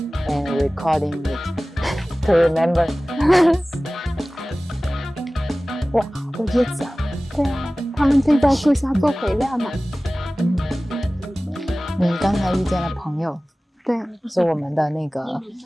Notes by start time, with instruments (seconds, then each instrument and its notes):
0.13 fingered electric bass F#1, overdriven electric guitar E4 A#4 D#5, kick, closed hi-hat, high conga
0.26 fingered electric bass C#2, muted overdriven electric guitar stroke, snare, muted conga
0.46 clean electric guitar A#3, overdriven electric guitar E4 A#4 D#5, closed hi-hat, muted conga, high conga
0.60 fingered electric bass F#2, muted overdriven electric guitar stroke, muted clean electric guitar stroke, kick, closed hi-hat, low conga
0.79 clean electric guitar G#3, muted overdriven electric guitar stroke, closed hi-hat, high conga
0.92 fingered electric bass F#2, muted clean electric guitar stroke, closed hi-hat, muted conga
1.12 clean electric guitar F#3, muted overdriven electric guitar stroke, closed hi-hat, muted conga
1.25 clean electric guitar F#3, overdriven electric guitar E4 A#4 D#5, muted fingered electric bass stroke, kick, closed hi-hat
1.45 fingered electric bass F#2, muted overdriven electric guitar stroke, closed hi-hat
1.57 muted overdriven electric guitar stroke, muted clean electric guitar stroke, snare, muted conga, high conga
1.77 fingered electric bass F#1, clean electric guitar G#3, overdriven electric guitar E4 A#4 D#5, kick, closed hi-hat
1.90 fingered electric bass A#1, clean electric guitar F#3, muted overdriven electric guitar stroke, open hi-hat, high conga, low conga
2.09 fingered electric bass C2, muted overdriven electric guitar stroke, snare, closed hi-hat
2.23 fingered electric bass C#2, clean electric guitar C#4, overdriven electric guitar F4 B4 D#5, kick, closed hi-hat
2.42 muted clean electric guitar stroke, muted overdriven electric guitar stroke, closed hi-hat, muted conga
2.55 clean electric guitar B3, muted overdriven electric guitar stroke, closed hi-hat, high conga
2.75 fingered electric bass C#2, overdriven electric guitar F4 B4 D#5, kick, closed hi-hat, high conga
2.88 fingered electric bass C#2, muted overdriven electric guitar stroke, snare, muted conga
3.07 clean electric guitar B3, overdriven electric guitar F4 B4 D#5, closed hi-hat, muted conga, high conga
3.21 fingered electric bass C#3, muted overdriven electric guitar stroke, muted clean electric guitar stroke, kick, closed hi-hat, low conga
3.40 clean electric guitar G#3, muted overdriven electric guitar stroke, closed hi-hat, high conga
3.52 muted fingered electric bass stroke, muted clean electric guitar stroke, kick, closed hi-hat, muted conga
3.73 fingered electric bass C#3, clean electric guitar F3, muted overdriven electric guitar stroke, closed hi-hat, muted conga
3.85 clean electric guitar F3, overdriven electric guitar F4 B4 D#5, closed hi-hat
4.05 fingered electric bass E2, muted overdriven electric guitar stroke, kick, closed hi-hat
4.17 muted overdriven electric guitar stroke, muted clean electric guitar stroke, snare, high conga
4.37 clean electric guitar G#3, overdriven electric guitar F4 B4 D#5, closed hi-hat, muted conga
4.51 fingered electric bass F2, clean electric guitar F3, muted overdriven electric guitar stroke, open hi-hat, high conga, low conga
4.70 fingered electric bass C2, muted overdriven electric guitar stroke, snare, closed hi-hat
4.83 fingered electric bass C#2, clean electric guitar C#4, overdriven electric guitar F4 B4 D#5, kick, closed hi-hat, muted conga
5.03 muted overdriven electric guitar stroke, muted clean electric guitar stroke, closed hi-hat
5.16 clean electric guitar B3, muted overdriven electric guitar stroke, closed hi-hat, high conga
5.36 fingered electric bass C#2, overdriven electric guitar F4 B4 D#5, kick, closed hi-hat, high conga
5.48 fingered electric bass F2, muted overdriven electric guitar stroke, snare, muted conga
5.68 clean electric guitar B3, overdriven electric guitar F4 B4 D#5, closed hi-hat, muted conga, high conga
5.81 fingered electric bass C#3, muted overdriven electric guitar stroke, muted clean electric guitar stroke, kick, closed hi-hat, low conga
6.01 clean electric guitar G#3, muted overdriven electric guitar stroke, closed hi-hat, high conga
6.14 fingered electric bass C#3, muted clean electric guitar stroke, closed hi-hat, muted conga
6.34 clean electric guitar F3, muted overdriven electric guitar stroke, closed hi-hat, muted conga
6.47 clean electric guitar F3, overdriven electric guitar F4 B4 D#5, muted fingered electric bass stroke, kick, closed hi-hat
6.67 fingered electric bass C#3, muted overdriven electric guitar stroke, closed hi-hat
6.79 muted overdriven electric guitar stroke, muted clean electric guitar stroke, snare, high conga
6.98 fingered electric bass C#2, clean electric guitar G#3, overdriven electric guitar F4 B4 D#5, kick, closed hi-hat, muted conga
7.12 fingered electric bass E1, clean electric guitar F3, muted overdriven electric guitar stroke, open hi-hat, high conga, low conga
7.31 fingered electric bass F1, muted overdriven electric guitar stroke, snare, closed hi-hat
7.45 fingered electric bass F#1, clean electric guitar F#3, overdriven electric guitar E4 A#4 D#5, kick, closed hi-hat, muted conga
7.64 muted clean electric guitar stroke, muted overdriven electric guitar stroke, closed hi-hat, muted conga
7.77 clean electric guitar A#3, muted overdriven electric guitar stroke, closed hi-hat, high conga
7.97 fingered electric bass F#1, overdriven electric guitar E4 A#4 D#5, kick, closed hi-hat, high conga
8.11 fingered electric bass F#1, muted overdriven electric guitar stroke, snare
8.30 clean electric guitar A#3, overdriven electric guitar E4 A#4 D#5, closed hi-hat, muted conga, high conga
8.42 fingered electric bass F#2, muted overdriven electric guitar stroke, muted clean electric guitar stroke, kick, closed hi-hat, low conga
8.62 clean electric guitar G#3, muted overdriven electric guitar stroke, closed hi-hat, high conga
8.75 muted fingered electric bass stroke, muted clean electric guitar stroke, kick, closed hi-hat, muted conga
8.95 fingered electric bass F#2, clean electric guitar F#3, muted overdriven electric guitar stroke, closed hi-hat, muted conga
9.07 clean electric guitar F#3, overdriven electric guitar E4 A#4 D#5, closed hi-hat
9.27 fingered electric bass G#1, muted overdriven electric guitar stroke, kick, closed hi-hat
9.40 muted clean electric guitar stroke, muted overdriven electric guitar stroke, snare, muted conga, high conga
9.60 clean electric guitar G#3, overdriven electric guitar E4 A#4 D#5, closed hi-hat, muted conga
9.73 fingered electric bass A#1, clean electric guitar F#3, muted overdriven electric guitar stroke, open hi-hat, high conga, low conga
9.92 fingered electric bass F1, muted overdriven electric guitar stroke, snare, closed hi-hat
10.05 fingered electric bass F#1, clean electric guitar F#3, overdriven electric guitar E4 A#4 D#5, kick, closed hi-hat, muted conga
10.24 muted clean electric guitar stroke, muted overdriven electric guitar stroke, closed hi-hat, muted conga
10.38 clean electric guitar A#3, muted overdriven electric guitar stroke, closed hi-hat, high conga
10.58 fingered electric bass F#1, overdriven electric guitar E4 A#4 D#5, kick, closed hi-hat, high conga
10.71 fingered electric bass A#1, muted overdriven electric guitar stroke, snare, muted conga
10.90 clean electric guitar A#3, overdriven electric guitar E4 A#4 D#5, closed hi-hat, muted conga, high conga
11.03 fingered electric bass F#2, muted clean electric guitar stroke, muted overdriven electric guitar stroke, kick, closed hi-hat, low conga
11.22 clean electric guitar G#3, muted overdriven electric guitar stroke, closed hi-hat, high conga
11.35 fingered electric bass F#2, muted clean electric guitar stroke, closed hi-hat, muted conga
11.55 clean electric guitar F#3, muted overdriven electric guitar stroke, closed hi-hat, muted conga
11.68 clean electric guitar F#3, overdriven electric guitar E4 A#4 D#5, muted fingered electric bass stroke, kick, closed hi-hat
11.88 fingered electric bass F#2, muted overdriven electric guitar stroke, closed hi-hat
12.01 overdriven electric guitar E4 A#4 D#5, muted clean electric guitar stroke, muted conga, high conga
12.20 fingered electric bass F#1, clean electric guitar G#3, muted overdriven electric guitar stroke, snare, muted conga
12.33 fingered electric bass B1, clean electric guitar F#3, overdriven electric guitar E4 A#4, snare, high conga, low conga
12.37 overdriven electric guitar D#5
12.53 fingered electric bass C2, muted overdriven electric guitar stroke, snare
12.66 fingered electric bass C#2, clean electric guitar F3, overdriven electric guitar F4 B4 D#5, kick, snare, crash, high conga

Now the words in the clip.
and recording it to remember. 哇，好多叶子啊！对啊，他们正在树下做肥料呢。嗯，你刚才遇见了朋友，对，是我们的那个